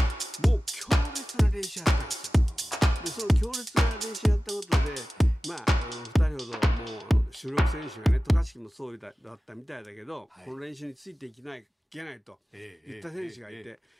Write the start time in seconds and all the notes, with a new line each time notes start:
0.10 closed hi-hat
0.20 open hi-hat, shaker
0.34 closed hi-hat, shaker
0.44 kick, closed hi-hat, shaker
0.68 open hi-hat, shaker
0.81 closed hi-hat, shaker
0.92 kick, clap, closed hi-hat, shaker
1.05 closed hi-hat
1.16 open hi-hat, shaker
1.29 closed hi-hat, shaker
1.39 kick, closed hi-hat, shaker
1.63 open hi-hat, shaker
1.77 closed hi-hat, shaker
1.87 kick, clap, closed hi-hat, shaker
2.00 closed hi-hat
2.11 open hi-hat, shaker
2.24 closed hi-hat, shaker
2.34 kick, closed hi-hat, shaker
2.48 closed hi-hat
2.58 open hi-hat, shaker
2.72 clap, closed hi-hat, shaker
2.82 kick, clap, closed hi-hat, shaker
2.96 closed hi-hat
3.06 open hi-hat, shaker
3.20 closed hi-hat, shaker
3.30 kick, closed hi-hat, shaker
3.43 closed hi-hat
3.54 open hi-hat, shaker
3.67 closed hi-hat, shaker
3.77 kick, clap, closed hi-hat, shaker
3.91 closed hi-hat
4.01 open hi-hat, shaker
4.15 closed hi-hat, shaker
4.25 kick, closed hi-hat
4.49 open hi-hat
4.62 closed hi-hat
4.73 kick, clap, closed hi-hat
4.86 closed hi-hat
4.96 open hi-hat
5.10 closed hi-hat
5.20 kick, closed hi-hat
5.44 open hi-hat
5.58 closed hi-hat
5.68 kick, clap, closed hi-hat
5.81 closed hi-hat
5.92 open hi-hat
6.05 closed hi-hat
6.15 kick, closed hi-hat
6.39 open hi-hat
6.53 clap, closed hi-hat
6.63 kick, clap, closed hi-hat
6.77 closed hi-hat
6.87 open hi-hat
7.00 closed hi-hat
7.11 kick, closed hi-hat
7.35 open hi-hat
7.48 closed hi-hat
7.58 kick, clap, closed hi-hat
7.72 closed hi-hat
7.82 open hi-hat
7.96 closed hi-hat
8.06 kick
8.30 kick